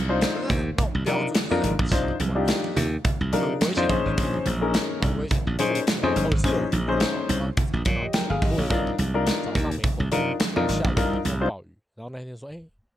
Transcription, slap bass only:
0.00 0.24 C2 medium
0.50 0.69 D#2 medium
0.95 1.03 C2 medium
1.07 1.26 C3 medium
1.51 1.60 F2 medium
1.63 1.74 G#1 medium
1.79 1.88 A#1 medium
1.92 2.11 C2 loud
2.20 2.50 C2 loud
2.77 2.96 D#2 medium
3.21 3.35 C2 medium
3.33 3.52 C3 medium
3.77 3.86 F2 medium
3.89 4.00 A#1 medium
4.06 4.14 G#1 medium
4.18 4.37 A#1 loud
4.46 4.76 A#1 medium
5.02 5.22 C2 medium
5.47 5.55 A#1 medium
5.60 5.79 A#2 medium
6.03 6.12 F2 medium
6.16 6.27 G1 medium
6.32 6.40 G#1 medium
6.44 6.64 A#1 loud
6.73 7.03 A#1 loud
7.29 7.49 C2 medium
7.73 7.82 A#1 medium
7.86 8.05 A#2 medium
8.30 8.38 G1 medium
8.42 8.53 G#1 medium
8.58 8.67 A#1 medium
8.70 8.90 C2 loud
8.99 9.29 C2 medium
9.55 9.75 D#2 medium
10.00 10.08 C2 loud
10.12 10.31 C3 medium
10.56 10.65 F2 medium
10.69 10.80 G#1 medium
10.85 10.93 A#1 medium
10.97 11.17 C2 loud
11.25 11.50 C2 loud

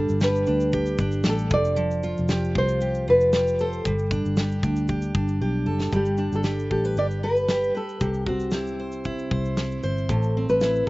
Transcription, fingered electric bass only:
0.10 0.44 G1 medium
0.48 0.96 D2 medium
0.99 1.23 G1 medium
1.26 1.49 A1 medium
1.51 2.13 F1 medium
2.19 2.53 F1 loud
2.56 3.10 C2 medium
3.09 3.82 F1 medium
3.85 4.22 G1 loud
4.26 4.60 G1 medium
4.63 5.11 D2 medium
5.15 5.39 G1 medium
5.41 5.65 B1 loud
5.66 5.91 F#1 medium
5.92 6.30 G1 medium
6.32 6.68 G1 medium
6.71 6.95 A1 medium
6.96 7.71 G1 medium
8.01 9.27 C2 medium
9.31 9.79 C2 medium
9.84 10.07 G1 medium
10.09 10.46 A1 medium
10.50 10.84 A1 medium

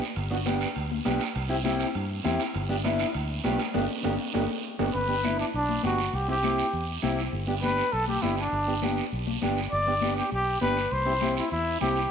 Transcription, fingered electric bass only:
0.17 0.64 G1 loud
0.76 1.00 D2 medium
1.06 1.18 B1 medium
1.36 1.83 C2 loud
1.95 2.19 G2 medium
2.25 2.37 E2 medium
2.55 3.03 G1 loud
3.15 3.39 D2 medium
3.45 3.57 B1 medium
3.75 3.86 G1 medium
4.05 4.16 G1 medium
4.35 4.46 G1 medium
4.80 4.91 G1 medium
4.95 5.42 G1 medium
5.54 5.78 B1 medium
5.84 6.08 G1 medium
6.13 6.61 C2 medium
6.73 6.97 E2 medium
7.03 7.27 C2 medium
7.33 7.81 G1 loud
7.93 8.17 B1 medium
8.23 8.47 G1 medium
8.52 9.00 G1 medium
9.13 9.36 B1 medium
9.43 9.67 G1 medium
9.73 10.20 G1 medium
10.32 10.56 B1 medium
10.62 10.86 G1 medium
10.92 11.40 C2 medium
11.52 11.76 E2 medium
11.82 12.06 C2 medium

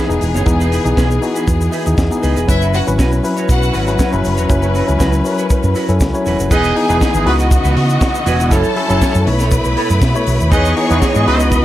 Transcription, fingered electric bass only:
0.09 0.19 E1 medium
0.22 0.35 E1 medium
0.35 0.44 F#1 medium
0.47 0.78 E1 medium
0.85 0.95 B1 medium
0.97 1.18 B1 medium
1.48 1.68 E2 loud
1.87 1.96 D#2 medium
1.98 2.09 E2 medium
2.24 2.34 C#2 medium
2.37 2.46 E1 medium
2.49 2.80 F#1 loud
2.88 2.97 G#1 medium
2.99 3.19 B1 loud
3.49 3.70 B1 loud
3.75 3.95 G#1 medium
4.14 4.23 F#1 loud
4.25 4.39 F#1 medium
4.39 4.48 E1 medium
4.50 4.81 F#1 loud
4.89 4.98 C#2 medium
5.00 5.21 C#2 medium
5.64 5.73 F#2 medium
5.89 5.98 F#2 medium
6.01 6.12 C#2 medium
6.26 6.37 E1 medium
6.40 6.49 F#1 medium
6.51 6.71 E1 loud
6.90 6.99 E1 loud
7.14 7.24 G#1 medium
7.26 7.57 C#2 medium
7.65 7.74 C#2 medium
7.76 7.97 C#3 loud
8.26 8.52 E1 loud
8.52 8.62 F#1 loud
8.90 8.99 F#1 medium
9.02 muted fingered electric bass stroke soft
9.15 9.25 F#2 medium
9.27 9.58 B1 loud
9.65 9.75 B1 medium
9.90 10.00 F#2 medium
10.02 10.12 B2 loud
10.27 10.38 B1 loud
10.41 10.52 D#2 medium
10.52 10.72 E2 medium
10.90 11.00 E2 loud
11.15 11.25 G#2 loud
11.27 11.58 C#2 loud

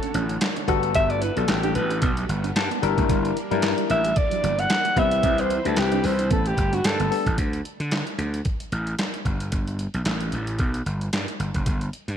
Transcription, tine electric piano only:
0.68 1.22 G3 medium
0.68 1.22 B3 medium
0.68 1.22 F#4 medium
0.68 1.22 A4 loud
1.36 1.85 G3 medium
1.36 1.85 B3 medium
1.36 1.85 F#4 medium
1.36 1.85 A4 medium
2.56 2.81 A5 medium
2.82 3.36 G3 medium
2.82 3.36 D4 medium
2.82 3.36 E4 medium
2.82 3.36 A#4 loud
2.82 3.07 E5 medium
3.51 3.99 G3 medium
3.51 3.99 D4 medium
3.51 3.99 E4 medium
3.51 4.00 A#4 loud
4.96 5.50 G3 medium
4.96 5.50 C4 medium
4.96 5.50 E4 medium
4.96 5.51 B4 medium
5.65 6.13 G3 medium
5.65 6.13 C4 medium
5.65 6.14 E4 medium
5.65 6.14 B4 medium
7.10 7.24 G3 medium
7.10 7.25 B3 medium
7.10 7.25 D4 medium
7.10 7.25 A4 medium

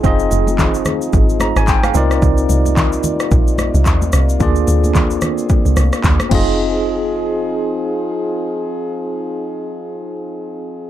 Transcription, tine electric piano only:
0.04 1.91 C4 medium
0.04 1.91 D#4 medium
0.04 1.92 F4 medium
0.04 1.92 G#4 medium
0.04 1.92 D#5 medium
1.41 1.56 A#5 medium
1.57 1.68 G#5 medium
1.69 1.83 G5 medium
1.84 2.10 F5 medium
1.94 4.09 C4 medium
1.94 4.09 D#4 medium
1.94 4.10 F4 medium
1.94 4.10 A#4 medium
1.94 4.10 D5 medium
4.40 6.27 A#3 medium
4.40 6.28 D4 medium
4.40 6.28 F4 medium
4.40 6.28 G#4 medium
4.40 6.29 D5 medium
6.29 10.89 C4 medium
6.29 10.89 D#4 medium
6.29 10.89 F4 medium
6.34 10.89 G#4 medium
6.34 10.89 D#5 medium

